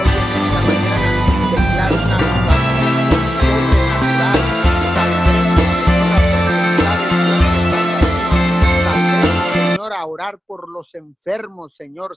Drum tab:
CC |----------------|x---------------|----------------|----------------|
HH |----------------|--o-o-o-o-o-o-o-|o-o-o-o-o-o-o-o-|o-o-o-o-o-o-o-o-|
SD |----o-------o-o-|----o--o----o--o|----o--o----o--o|----o-------o---|
T2 |--------ooo-----|----------------|----------------|----------------|
FT |o--o-o--o-o--o-o|----------------|----------------|----------------|
BD |o-------o-o-----|o---o-o-o-----o-|--o-o-o-o-------|o---o-o-o-------|